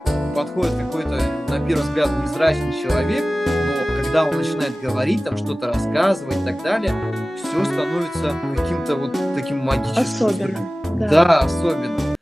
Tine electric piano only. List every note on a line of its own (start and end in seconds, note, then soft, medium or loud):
0.06 0.43 D4 medium
0.62 1.00 B3 medium
1.18 1.37 E4 medium
1.47 1.85 D4 medium
2.04 2.41 C#4 medium
2.61 2.80 D4 medium
2.89 3.27 D4 medium
3.46 3.83 B3 medium
4.04 4.22 E4 medium
4.32 4.69 D4 medium
4.88 5.25 C#4 medium
5.45 5.63 D4 medium
5.73 6.10 E4 medium
6.30 6.67 C#4 medium
6.87 7.06 C#4 medium
7.15 7.52 C#4 medium
7.72 8.09 E4 medium
8.29 8.48 F#4 medium
8.58 8.95 E4 medium
9.14 9.51 C#4 medium
9.70 9.89 C#4 medium
9.98 10.35 C#4 medium
10.55 10.93 E4 medium
11.13 11.31 F#4 medium
11.41 11.78 E4 medium
11.98 12.15 D4 medium